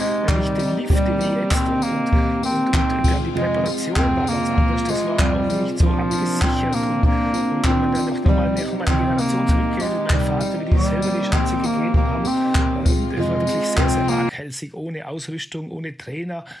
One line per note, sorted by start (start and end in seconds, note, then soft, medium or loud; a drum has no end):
0.00 14.29 C3 medium
0.00 0.31 G#3 medium
0.00 0.28 C4 soft
0.00 0.28 D#4 soft
0.00 3.01 D#4 medium
0.00 0.28 G4 medium
0.00 3.01 G4 medium
0.28 0.59 C3 medium
0.28 0.59 D#3 medium
0.28 0.78 G3 medium
0.28 0.58 C4 medium
0.28 0.58 D#4 medium
0.28 0.56 G4 medium
0.28 kick loud
0.28 clap loud
0.58 0.89 C4 soft
0.58 0.90 D#4 soft
0.58 0.89 G4 soft
0.58 tambourine medium
0.89 1.20 D#3 medium
0.89 1.55 G3 medium
0.89 1.20 A#3 medium
0.89 1.19 C4 medium
0.89 1.18 G4 medium
0.89 kick loud
1.19 1.49 A#3 soft
1.19 1.50 C4 medium
1.19 1.50 G4 medium
1.19 tambourine medium
1.50 2.10 D#3 medium
1.50 2.11 A#3 medium
1.50 2.12 C4 medium
1.50 1.84 C4 loud
1.50 2.12 G4 medium
1.50 kick loud
1.50 clap loud
1.82 2.44 A#3 loud
1.82 tambourine medium
2.11 2.43 D#3 medium
2.11 2.43 A#3 medium
2.11 2.42 C4 medium
2.11 2.41 G4 medium
2.11 kick loud
2.42 2.72 A#3 soft
2.42 2.73 C4 medium
2.42 2.73 C4 loud
2.42 2.73 G4 medium
2.42 tambourine medium
2.73 3.04 D#3 medium
2.73 3.04 A#3 medium
2.73 3.03 C4 medium
2.73 3.21 C4 loud
2.73 3.03 G4 medium
2.73 kick loud
2.73 clap medium
3.03 5.78 F3 medium
3.03 3.34 F3 soft
3.03 3.34 G#3 soft
3.03 3.34 C4 soft
3.03 3.35 F4 medium
3.03 5.78 F4 medium
3.03 kick loud
3.03 tambourine medium
3.03 crash medium
3.34 3.65 F2 medium
3.34 3.66 C3 medium
3.34 3.66 F3 medium
3.34 3.65 G#3 medium
3.34 3.69 G#3 medium
3.34 3.65 C4 medium
3.34 3.64 F4 medium
3.65 3.95 F3 soft
3.65 3.95 G#3 soft
3.65 3.95 C4 soft
3.65 3.96 F4 soft
3.65 tambourine medium
3.95 4.57 F2 medium
3.95 4.57 C3 medium
3.95 4.56 F3 medium
3.95 4.56 G#3 medium
3.95 4.57 C4 medium
3.95 4.30 C4 loud
3.95 4.58 F4 medium
3.95 kick loud
3.95 clap loud
4.27 4.91 A#3 loud
4.27 tambourine medium
4.56 4.88 F3 medium
4.56 4.88 G#3 medium
4.56 4.87 C4 medium
4.56 4.86 F4 medium
4.56 kick loud
4.87 5.17 F3 soft
4.87 5.19 G#3 soft
4.87 5.22 G#3 medium
4.87 5.18 C4 medium
4.87 5.18 F4 medium
4.87 tambourine medium
5.18 5.49 F2 medium
5.18 5.49 C3 medium
5.18 5.49 F3 medium
5.18 5.69 G3 medium
5.18 5.48 C4 medium
5.18 5.48 F4 medium
5.18 kick loud
5.18 clap loud
5.49 5.79 F3 soft
5.49 5.79 G#3 soft
5.49 5.79 C4 soft
5.49 5.79 F4 medium
5.49 tambourine medium
5.79 6.11 A#2 medium
5.79 6.11 F3 medium
5.79 6.45 F3 medium
5.79 8.23 A#3 medium
5.79 6.11 C4 medium
5.79 8.23 D4 medium
5.79 6.10 D4 medium
5.79 6.09 F4 medium
5.79 kick loud
6.10 6.41 C4 soft
6.10 6.41 D4 soft
6.10 6.41 F4 medium
6.10 tambourine medium
6.41 7.03 A#2 medium
6.41 7.01 F3 medium
6.41 7.03 C4 medium
6.41 6.76 C4 loud
6.41 7.03 D4 medium
6.41 7.03 F4 medium
6.41 kick loud
6.41 clap loud
6.73 7.04 A#3 medium
6.73 tambourine medium
7.03 7.34 F3 medium
7.03 7.62 A#3 loud
7.03 7.34 C4 medium
7.03 7.33 D4 medium
7.03 7.32 F4 medium
7.03 kick loud
7.34 7.64 C4 soft
7.34 7.64 D4 soft
7.34 7.64 F4 medium
7.34 tambourine medium
7.64 7.95 A#2 medium
7.64 7.95 F3 medium
7.64 7.96 C4 medium
7.64 8.11 C4 medium
7.64 7.95 D4 medium
7.64 7.94 F4 medium
7.64 kick loud
7.64 clap medium
7.95 8.26 C4 soft
7.95 8.26 D4 soft
7.95 8.26 F4 medium
7.95 tambourine medium
8.24 8.57 C3 medium
8.24 8.57 D#3 medium
8.24 8.59 G3 medium
8.24 8.57 C4 medium
8.24 12.81 D#4 medium
8.24 8.56 D#4 medium
8.24 12.81 G4 medium
8.24 8.56 G4 medium
8.24 kick loud
8.57 8.87 C4 soft
8.57 8.88 D#4 medium
8.57 8.87 G4 medium
8.57 tambourine medium
8.87 9.49 C3 medium
8.87 9.49 D#3 medium
8.87 9.50 C4 medium
8.87 9.21 C4 loud
8.87 9.51 D#4 medium
8.87 9.51 G4 medium
8.87 kick loud
8.87 clap loud
9.18 9.83 A#3 loud
9.18 tambourine medium
9.49 9.80 D#3 medium
9.49 9.80 C4 medium
9.49 9.81 D#4 medium
9.49 9.79 G4 medium
9.49 kick loud
9.80 10.11 G#3 medium
9.80 10.11 C4 soft
9.80 10.11 D#4 medium
9.80 10.11 G4 medium
9.80 tambourine medium
10.10 10.41 C3 medium
10.10 10.41 D#3 medium
10.10 10.57 G3 medium
10.10 10.42 C4 medium
10.10 10.42 D#4 medium
10.10 10.41 G4 medium
10.10 kick loud
10.10 clap loud
10.41 10.72 C4 soft
10.41 10.73 D#4 soft
10.41 10.72 G4 medium
10.41 tambourine medium
10.72 11.03 D#3 medium
10.72 11.36 G3 medium
10.72 11.03 A#3 medium
10.72 11.02 C4 medium
10.72 11.01 G4 medium
10.72 kick loud
11.02 11.32 A#3 soft
11.02 11.33 C4 soft
11.02 11.33 G4 medium
11.02 tambourine medium
11.33 11.92 D#3 medium
11.33 11.93 A#3 medium
11.33 11.94 C4 medium
11.33 11.68 C4 loud
11.33 11.94 G4 medium
11.33 kick loud
11.33 clap loud
11.64 11.95 A#3 medium
11.64 tambourine medium
11.93 12.24 D#3 medium
11.93 12.25 A#3 medium
11.93 12.29 A#3 medium
11.93 12.24 C4 medium
11.93 12.23 G4 medium
11.93 kick loud
12.24 12.54 A#3 soft
12.24 12.55 C4 medium
12.24 12.87 C4 medium
12.24 12.55 G4 medium
12.24 tambourine medium
12.55 12.86 D#3 medium
12.55 12.86 A#3 medium
12.55 12.85 C4 medium
12.55 12.86 G4 medium
12.55 kick loud
12.55 clap loud
12.85 14.29 F3 medium
12.85 13.16 F3 soft
12.85 13.15 G#3 soft
12.85 13.16 C4 medium
12.85 14.29 F4 medium
12.85 13.16 F4 medium
12.85 kick loud
12.85 tambourine medium
13.16 13.47 F2 medium
13.16 13.47 C3 medium
13.16 13.47 F3 medium
13.16 13.46 G#3 medium
13.16 13.81 G#3 medium
13.16 13.46 C4 medium
13.16 13.45 F4 medium
13.46 13.76 F3 soft
13.46 13.76 G#3 medium
13.46 13.76 C4 medium
13.46 13.77 F4 medium
13.46 tambourine medium
13.77 14.29 F2 medium
13.77 14.29 C3 medium
13.77 14.29 F3 medium
13.77 14.29 G#3 medium
13.77 14.29 C4 medium
13.77 14.11 C4 loud
13.77 14.29 F4 medium
13.77 kick loud
13.77 clap loud
14.08 14.29 A#3 loud
14.08 tambourine medium